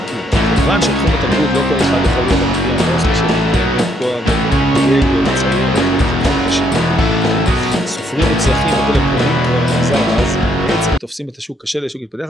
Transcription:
Already playing: transistor combo organ C#4 F#4 A#4
0.07 ride, tambourine
0.32 picked electric bass A1, distorted electric guitar A2 E3 A3, kick, snare, ride, tambourine
0.56 picked electric bass C#2, distorted electric guitar C#3 G#3 C#4, transistor combo organ C#4 G#4 C#5, kick, ride, tambourine
0.81 snare, ride, tambourine
1.05 picked electric bass F#1, distorted electric guitar F#2 C#3 F#3, kick, ride, tambourine
1.29 picked electric bass C2, distorted electric guitar C3 G3 C4, transistor combo organ C4 G4 C5, snare, ride, tambourine
1.55 transistor combo organ G5, ride, tambourine
1.79 picked electric bass F#1, distorted electric guitar F#2 C#3 F#3, transistor combo organ C#4 F#4 A#4 F#5, snare, ride, tambourine
2.04 picked electric bass E1, distorted electric guitar E2 B2 E3, transistor combo organ D#5, kick, ride, tambourine
2.28 picked electric bass F#1, distorted electric guitar F#2 C#3 F#3, kick, snare, crash, tambourine
2.54 ride, tambourine
2.78 picked electric bass E1, distorted electric guitar E2 B2 E3, snare, ride, tambourine
3.03 picked electric bass A1, distorted electric guitar A2 E3 A3, transistor combo organ A3 E4 A4, kick, ride
3.28 snare, ride, tambourine
3.50 distorted electric guitar B2, transistor combo organ C#4 F#4 A#4, ride, tambourine
3.54 picked electric bass B1, distorted electric guitar F#3 B3, kick
3.78 snare, ride, tambourine
4.02 ride, tambourine
4.26 picked electric bass A1, distorted electric guitar A2 E3 A3, kick, snare, ride, tambourine
4.50 picked electric bass C#2, distorted electric guitar C#3 G#3 C#4, transistor combo organ C#4 G#4 C#5, kick, ride, tambourine
4.75 snare, ride, tambourine
5.00 picked electric bass F#1, distorted electric guitar F#2 C#3 F#3, kick, ride
5.24 picked electric bass C2, distorted electric guitar C3 G3 C4, transistor combo organ C4 G4 C5, snare, ride, tambourine
5.52 ride, tambourine
5.73 picked electric bass F#1, distorted electric guitar F#2 C#3 F#3, transistor combo organ C#4 F#4 A#4, ride, tambourine
5.78 snare
5.99 picked electric bass E1, distorted electric guitar E2 B2 E3, kick, ride, tambourine
6.24 picked electric bass F#1, distorted electric guitar F#2 C#3 F#3, kick, snare, crash, tambourine
6.48 ride, tambourine
6.72 picked electric bass E1, distorted electric guitar E2 B2 E3, snare, ride, tambourine
6.97 picked electric bass A1, distorted electric guitar A2 E3 A3, transistor combo organ A3 E4 A4, kick, crash
7.21 snare, tambourine
7.45 distorted electric guitar B2 F#3 B3, transistor combo organ C#4 F#4 A#4, kick, ride, tambourine
7.49 picked electric bass B1
7.71 snare, ride, tambourine
7.97 ride, tambourine
8.18 picked electric bass A1, distorted electric guitar A2 E3 A3, kick, ride, tambourine
8.23 snare
8.44 picked electric bass C#2, distorted electric guitar C#3 G#3 C#4, transistor combo organ C#4 G#4 C#5, kick, ride, tambourine
8.68 ride, tambourine
8.73 snare
8.93 picked electric bass F#1, distorted electric guitar F#2 C#3 F#3, kick, ride, tambourine
9.17 picked electric bass E1, distorted electric guitar E2 B2 E3, transistor combo organ B3 E4 B4, snare, ride, tambourine
9.44 ride
9.68 snare, tambourine
9.92 picked electric bass A1, distorted electric guitar A2 E3 A3, snare, tambourine
10.07 snare
10.15 picked electric bass F#1, distorted electric guitar F#2 C#3 F#3, transistor combo organ C#4 F#4 A#4, kick, snare, open hi-hat
10.43 kick
10.66 picked electric bass A1, distorted electric guitar A2 E3 A3, snare, open hi-hat
10.92 picked electric bass F#1, distorted electric guitar F#2 C#3 F#3, kick

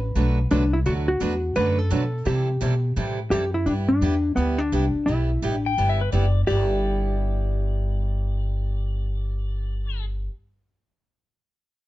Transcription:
Already playing: upright bass A1, hollow-body jazz guitar B4
0.15 upright bass B1, steel-string acoustic guitar D3 F#3 A3 D4 F#4 B4
0.51 upright bass C2, steel-string acoustic guitar D3 F#3 A3 D4 F#4 B4, hollow-body jazz guitar D4
0.73 hollow-body jazz guitar E4
0.86 upright bass D2, steel-string acoustic guitar D3 F#3 A3 D4 F#4 B4, hollow-body jazz guitar F#4
1.08 hollow-body jazz guitar F#4
1.20 upright bass E2, steel-string acoustic guitar D3 F#3 A3 D4 F#4 B4
1.56 upright bass F#2, steel-string acoustic guitar D3 F#3 A3 D4 F#4 B4, hollow-body jazz guitar B4
1.79 hollow-body jazz guitar A4
1.90 upright bass B2, steel-string acoustic guitar D3 F#3 A3 D4 F#4 B4
2.25 steel-string acoustic guitar C3 E3 G3 C4 E4 A4, upright bass C3, hollow-body jazz guitar G4
2.61 upright bass B2, steel-string acoustic guitar C3 E3 G3 C4 E4 A4
2.96 upright bass A2, steel-string acoustic guitar C3 E3 G3 C4 E4 A4
3.31 upright bass F#2, steel-string acoustic guitar C3 E3 G3 C4 E4 A4, hollow-body jazz guitar G4
3.54 hollow-body jazz guitar E4
3.66 upright bass G2, steel-string acoustic guitar G3 B3 E4 G4, hollow-body jazz guitar D4
3.89 hollow-body jazz guitar D4
4.01 upright bass E2, steel-string acoustic guitar G3 B3 E4 G4
4.36 upright bass D2, steel-string acoustic guitar G3 B3 E4 G4, hollow-body jazz guitar B3
4.58 hollow-body jazz guitar D4
4.72 upright bass C2, steel-string acoustic guitar G3 B3 E4 G4
4.95 muted upright bass stroke
5.06 upright bass B1, steel-string acoustic guitar G3 B3 E4 G4, hollow-body jazz guitar E4
5.42 upright bass A1, steel-string acoustic guitar G3 B3 E4 G4
5.56 hollow-body jazz guitar D4
5.66 pedal steel guitar G5
5.78 upright bass G1, steel-string acoustic guitar G3 B3 E4 G4
5.89 pedal steel guitar E5
6.01 pedal steel guitar B4
6.12 upright bass F#1, steel-string acoustic guitar G3 B3 E4 G4, pedal steel guitar D5
6.47 upright bass G1, steel-string acoustic guitar G3 B3 E4 G4, hollow-body jazz guitar G4, pedal steel guitar D5

